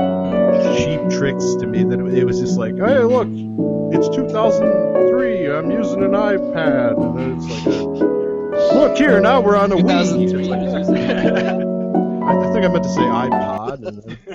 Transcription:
0.00 0.63 F#2 medium
0.00 0.64 C#4 medium
0.00 0.63 A#4 medium
0.00 0.47 C#5 medium
0.00 0.69 E5 medium
0.00 0.32 F#5 medium
0.32 0.65 A#3 soft
0.32 0.50 D5 medium
0.48 0.67 C#5 medium
0.65 1.37 B2 medium
0.65 2.08 D4 medium
0.65 2.07 F#4 soft
0.65 2.06 B4 medium
1.03 1.74 F#3 soft
1.39 2.10 B2 soft
1.75 2.47 F#3 soft
2.12 2.84 B2 soft
2.49 2.85 F#3 soft
2.86 4.93 A2 soft
3.58 3.92 E3 soft
3.58 3.93 A3 soft
3.58 3.93 D4 soft
3.94 4.60 E3 soft
3.94 4.61 A3 soft
3.94 4.61 D4 soft
3.94 4.94 E4 soft
3.94 4.47 A4 medium
4.44 4.62 C#5 medium
4.62 4.96 E3 soft
4.62 4.96 A3 soft
4.62 4.96 D4 soft
4.62 4.97 D5 medium
4.95 6.94 B2 medium
4.95 6.60 F#4 medium
4.95 6.59 C#5 medium
5.64 5.96 B3 soft
5.64 5.96 C#4 soft
5.64 5.96 D4 soft
5.97 6.62 B3 soft
5.97 6.62 C#4 soft
5.97 6.62 D4 soft
6.64 6.97 B3 soft
6.64 6.97 C#4 soft
6.64 6.97 D4 soft
6.98 9.03 E2 medium
7.65 7.99 G#3 soft
7.65 7.99 C#4 soft
7.65 8.00 E4 soft
8.00 8.69 G#3 soft
8.00 8.69 C#4 soft
8.00 8.69 E4 soft
8.00 9.04 G#4 medium
8.00 8.50 B4 medium
8.52 8.69 D5 medium
8.70 9.06 G#3 soft
8.70 9.06 C#4 soft
8.70 9.06 E4 soft
8.70 9.07 E5 medium
9.07 10.12 F#2 soft
9.07 10.85 F#4 soft
9.07 10.85 B4 medium
9.07 10.84 D5 medium
9.78 10.14 F#3 soft
9.78 10.14 B3 soft
9.78 10.15 D4 soft
10.15 12.26 F#2 soft
10.52 10.85 F#5 soft
10.88 11.21 F#3 soft
10.88 11.22 A#3 soft
10.88 11.22 E4 soft
10.88 11.21 E5 soft
11.23 11.92 F#3 soft
11.23 11.92 A#3 soft
11.23 11.92 E4 soft
11.23 12.26 A#4 soft
11.23 12.27 C#5 soft
11.23 11.97 E5 medium
11.93 12.62 F#3 soft
11.93 12.62 A#3 soft
11.93 12.62 E4 soft
11.93 12.24 F#5 medium
12.21 12.29 B5 medium
12.28 13.29 F#2 medium
12.28 13.28 C#5 medium
12.28 13.28 E5 medium
12.28 13.00 A#5 medium
12.97 13.31 F#3 soft
12.97 13.31 A#3 soft
12.97 13.31 E4 soft
12.97 13.32 B5 medium
13.32 13.58 G2 medium
13.32 13.58 E5 medium
13.32 13.58 F#5 medium
13.32 13.58 A5 medium

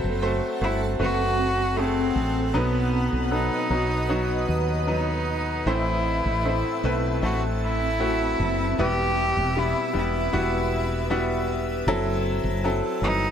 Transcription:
0.00 0.39 F#1 medium
0.00 0.57 F#3 medium
0.00 0.19 A3 medium
0.00 0.19 C4 loud
0.00 2.52 C4 medium
0.00 0.19 F#4 loud
0.00 2.51 A4 medium
0.00 0.19 C5 loud
0.00 5.63 F#5 medium
0.00 2.51 A5 medium
0.22 0.59 A3 medium
0.22 0.59 C4 medium
0.22 0.59 F#4 medium
0.22 0.59 C5 loud
0.61 0.97 G1 medium
0.61 0.98 A3 medium
0.61 0.98 C4 medium
0.61 0.81 E4 medium
0.61 0.98 F#4 medium
0.61 0.98 C5 medium
0.99 2.11 F#1 medium
0.99 1.73 A3 medium
0.99 1.73 C4 medium
0.99 1.73 F#4 medium
0.99 1.82 F#4 loud
0.99 1.73 B4 medium
1.76 2.50 A3 medium
1.76 2.50 C4 medium
1.76 2.59 C4 loud
1.76 2.50 F#4 medium
1.76 1.84 G#4 medium
1.84 2.54 A4 medium
2.15 2.51 A1 medium
2.54 3.08 B1 medium
2.54 3.66 B2 medium
2.54 3.27 F#3 medium
2.54 3.28 B3 medium
2.54 3.33 B3 medium
2.54 3.28 D#4 medium
2.54 3.28 B4 medium
2.54 5.64 B4 medium
2.54 5.64 D#5 medium
2.54 5.64 D#6 medium
3.12 3.48 B1 loud
3.31 3.68 F#3 medium
3.31 3.68 B3 medium
3.31 3.68 D#4 medium
3.31 4.46 D#4 medium
3.31 3.69 A4 medium
3.70 4.44 B1 medium
3.70 4.07 F#3 medium
3.70 4.08 B3 medium
3.70 4.08 D#4 medium
3.70 4.08 F#4 medium
4.09 4.84 F#3 medium
4.09 4.84 B3 medium
4.09 4.84 D#4 medium
4.09 4.84 F#4 medium
4.48 5.62 D#2 medium
4.87 5.63 F#3 medium
4.87 5.62 B3 medium
4.87 5.62 D#4 medium
4.87 5.71 D#4 medium
4.87 5.63 B4 medium
5.66 6.21 A1 medium
5.66 6.80 A2 medium
5.66 6.80 E3 medium
5.66 6.41 A3 medium
5.66 8.75 C4 medium
5.66 6.41 C4 medium
5.66 6.41 E4 medium
5.66 7.24 E4 medium
5.66 6.41 C5 medium
5.66 11.83 E5 medium
5.66 8.75 A5 medium
5.66 8.75 E6 loud
6.25 6.62 A1 medium
6.45 6.82 A3 medium
6.45 6.82 C4 medium
6.45 6.82 E4 medium
6.45 6.82 C5 medium
6.83 7.20 B1 medium
6.83 7.21 A3 medium
6.83 7.21 C4 medium
6.83 7.21 E4 medium
6.83 7.21 B4 medium
7.22 8.35 A1 medium
7.22 7.97 A3 medium
7.22 7.96 C4 medium
7.22 7.97 E4 medium
7.22 7.42 F#4 medium
7.22 7.97 A4 medium
7.65 8.76 E4 loud
8.00 8.74 A3 medium
8.00 8.74 C4 medium
8.00 8.74 E4 medium
8.00 8.74 F#4 medium
8.39 8.75 F#1 loud
8.77 9.32 E1 loud
8.77 9.91 B2 medium
8.77 9.52 G3 medium
8.77 9.52 B3 medium
8.77 9.52 E4 medium
8.77 9.60 G4 loud
8.77 11.84 B4 medium
8.77 9.53 B4 loud
8.77 13.31 E6 medium
9.37 9.73 E1 medium
9.56 9.92 G3 medium
9.56 9.92 B3 medium
9.56 9.92 E4 medium
9.56 9.96 E4 loud
9.56 9.92 G4 medium
9.93 10.31 E1 medium
9.93 10.31 G3 medium
9.93 10.31 B3 medium
9.93 10.31 E4 medium
9.93 10.31 G4 medium
9.98 11.47 E4 medium
10.33 11.83 E1 loud
10.33 11.06 G3 medium
10.33 11.06 B3 medium
10.33 11.07 E4 medium
10.33 11.07 F#4 loud
11.10 11.83 G3 medium
11.10 11.84 B3 medium
11.10 11.84 E4 medium
11.10 11.84 F#4 medium
11.86 12.41 F#1 medium
11.86 12.61 F#3 loud
11.86 13.31 C4 medium
11.86 12.61 C4 loud
11.86 12.61 E4 loud
11.86 12.61 A4 loud
11.86 13.31 F#5 medium
11.86 13.31 A5 medium
12.44 12.80 F#1 loud
12.64 13.01 F#3 medium
12.64 13.01 C4 medium
12.64 13.01 E4 medium
12.64 13.01 A4 loud
13.01 13.31 G1 medium
13.01 13.31 E3 medium
13.01 13.31 F#3 medium
13.01 13.31 C4 medium
13.01 13.31 D#4 loud
13.01 13.31 B4 medium

